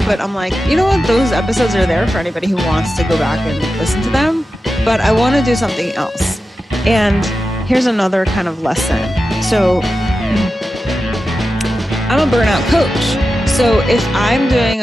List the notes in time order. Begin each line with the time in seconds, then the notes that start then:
0.00 F#1 F#2, kick, snare, open hi-hat
0.13 muted picked electric bass stroke, muted overdriven electric guitar stroke
0.38 muted picked electric bass stroke, muted overdriven electric guitar stroke
0.50 B1 B2 C#5, snare, open hi-hat
0.65 A1 A2, kick
0.77 F#1 F#2 E5
0.91 E1 E2 A5, kick
1.01 A1, snare, open hi-hat
1.05 A2
1.17 F#5
1.41 F#1 F#2
1.53 A1 F#5, snare, open hi-hat
1.57 A2
1.81 F#1 F#2, kick
1.94 A1 A2
2.07 F#1 F#2, kick, snare, open hi-hat
2.20 muted picked electric bass stroke, muted overdriven electric guitar stroke
2.46 muted overdriven electric guitar stroke, muted picked electric bass stroke
2.58 B1 B2 A5, snare, open hi-hat
2.72 A1 A2 F#5, kick
2.84 F#1 F#2 A5
2.97 E1 E2 F#5, kick
3.09 A1 A2 E5, snare, open hi-hat
3.25 C#5
3.37 E5
3.49 F#1 F#2 C#5
3.60 A1 A2 B4, snare, open hi-hat
3.74 A4
3.87 F#1 F#2 F#4, kick
4.02 A1 A2
4.14 F#1 F#2, kick, snare, open hi-hat
4.27 muted overdriven electric guitar stroke, muted picked electric bass stroke
4.53 muted picked electric bass stroke, muted overdriven electric guitar stroke
4.65 B1 B2 C#5, snare, open hi-hat
4.77 A1 A2, kick
4.90 F#1 F#2 E5
5.04 E1 E2 A5, kick
5.16 A1 A2, snare, open hi-hat
5.29 F#5
5.55 F#1 F#2
5.68 C#5, muted overdriven electric guitar stroke, muted picked electric bass stroke, snare, open hi-hat
6.20 F#1 F#2, kick, snare, open hi-hat
6.32 muted picked electric bass stroke, muted overdriven electric guitar stroke
6.59 muted picked electric bass stroke, muted overdriven electric guitar stroke
6.71 B1 B2, snare, open hi-hat
6.84 A1 A2, kick
6.96 F#1 F#2
7.10 E1 E2, kick
7.22 A1 A2, snare, open hi-hat
7.60 F#1 F#2
7.73 muted picked electric bass stroke, muted overdriven electric guitar stroke, snare, open hi-hat
8.26 F#1 F#2, kick, snare, open hi-hat
8.40 muted overdriven electric guitar stroke
8.64 muted picked electric bass stroke, muted overdriven electric guitar stroke
8.76 B1 B2 C#5, snare, open hi-hat
8.90 A1 A2, kick
9.03 F#1 F#2 E5
9.17 E1 E2 A5, kick
9.29 A1 A2, snare, open hi-hat
9.44 F#5
9.69 F#1 F#2
9.82 A1 A2 F#5, snare, open hi-hat
10.07 F#1 F#2, kick
10.20 A1 A2
10.33 F#1 F#2 C#5, snare
10.46 muted picked electric bass stroke, muted overdriven electric guitar stroke
10.61 snare
10.73 muted picked electric bass stroke, muted overdriven electric guitar stroke, snare
10.85 B1 B2, snare
10.98 A1
11.02 A2
11.10 F#1 F#2, snare
11.23 E1 E2, snare
11.37 A1 A2, snare
11.64 snare
11.77 F#1 F#2, snare
11.89 A1 A2, snare
12.16 F#1 F#2, snare
12.30 A1 A2, snare
12.43 F#1 F#2 C#3 F#3 A3 C#4, kick, crash
12.68 F#1 F#2 C#3 F#3 A3 C#4 F#4, kick
12.81 A4
12.95 A1 F#2 C#3 F#3 A3 C#4 B4, snare, crash
13.08 C#5
13.20 F#1 F#2 C#3 F#3 A3 C#4, kick
13.46 F#1 F#2 C#3 F#3 A3 C#4, kick, crash
13.60 C#5
13.71 F#1 F#2 C#3 F#3 A3 C#4, kick
13.85 B4
13.98 A1 F#2 C#3 F#3 A3 C#4, snare, crash
14.24 F#2 C#3 F#3 A3 C#4 B4
14.51 B1 B2 F#3 B3 D#4, kick, crash